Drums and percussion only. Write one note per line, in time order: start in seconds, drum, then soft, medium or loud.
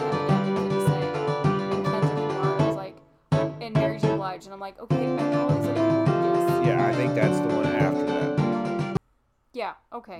0.12 pandeiro medium
0.29 pandeiro medium
0.44 pandeiro soft
0.56 pandeiro medium
0.70 pandeiro medium
0.87 pandeiro medium
1.02 pandeiro soft
1.14 pandeiro medium
1.28 pandeiro medium
1.44 pandeiro medium
1.59 pandeiro soft
1.72 pandeiro medium
1.86 pandeiro medium
2.02 pandeiro medium
2.18 pandeiro soft
2.30 pandeiro medium
2.43 pandeiro medium
2.59 pandeiro medium
3.32 pandeiro loud
3.75 pandeiro medium
4.03 pandeiro medium
4.90 pandeiro medium
5.07 pandeiro soft
5.19 pandeiro medium
5.33 pandeiro soft
5.49 pandeiro medium
5.64 pandeiro soft
5.77 pandeiro medium
5.90 pandeiro medium
6.06 pandeiro medium
6.22 pandeiro soft
6.34 pandeiro medium
6.48 pandeiro medium
6.64 pandeiro medium
6.80 pandeiro soft
6.93 pandeiro medium
7.07 pandeiro medium
7.22 pandeiro medium
7.37 pandeiro soft
7.49 pandeiro medium
7.64 pandeiro medium
7.80 pandeiro medium
7.94 pandeiro soft
8.08 pandeiro medium
8.21 pandeiro medium
8.37 pandeiro medium
8.53 pandeiro soft
8.65 pandeiro medium
8.79 pandeiro medium